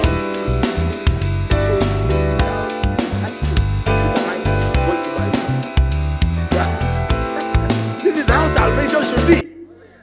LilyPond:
<<
  \new Staff \with { instrumentName = "Grand piano" } { \time 4/4 \key g \major \tempo 4 = 102 << { r1 | r1 | r2 r8. <fis' d''>16 <g' e''>16 <a' fis''>16 <b' g''>16 <g' e''>16~ | <g' e''>16 r2. r8. | } \\ { <g d' e' fis' b'>4~ <g d' e' fis' b'>16 r4 r16 <g d' e' fis' d''>8 r8 <g d' e' fis' b'>8 | <a d' f' g' b'>4~ <a d' f' g' b'>16 r4 r16 <a d' f' g' b'>8 r8 <a d' f' g' b'>8 | <c' d' e' g' b'>4~ <c' d' e' g' b'>16 r2 r8. | <a c' e' g' b'>4~ <a c' e' g' b'>16 r8. <a d' e' fis' c''>8 <a d' e' fis' b'>8 r8 <a d' e' fis' c''>8 | } >> }
  \new Staff \with { instrumentName = "Fingered electric bass" } { \clef bass \time 4/4 \key g \major e,,16 r8 b,,16 r16 e,16 r16 e,,16 fis,,8 g,,8 g,,8 d,8 | g,,8 r16 g,16 r16 g,16 r16 d,16 g,,8 g,,8 r8 g,,8 | c,16 r8 g,16 r16 c16 r16 c,16 d,8 e,8 e,8 e,,8 | a,,16 r8 a,,16 a,8 r8 d,8 a,,8 r8 d,8 | }
  \new DrumStaff \with { instrumentName = "Drums" } \drummode { \time 4/4 <hhp bd cymr>8 cymr8 <cymr sn>8 cymr16 <bd sn>16 cymr8 <bd cymr>8 <cymr sn>8 cymr8 | <bd cymr>8 cymr16 bd16 <cymr sn>8 cymr16 sn16 <bd cymr>8 cymr8 <cymr sn>8 cymr16 sn16 | <bd cymr>8 cymr8 <cymr sn>8 cymr16 bd16 cymr8 <bd cymr>8 <cymr sn>8 cymr8 | <bd cymr>8 cymr16 bd16 <cymr sn>8 cymr16 sn16 <bd cymr>8 <bd cymr>8 sn16 sn16 sn16 sn16 | }
>>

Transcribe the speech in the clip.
school is military. So you will see girls with high heels with a rifle going to buy milk. this is how salvation should be.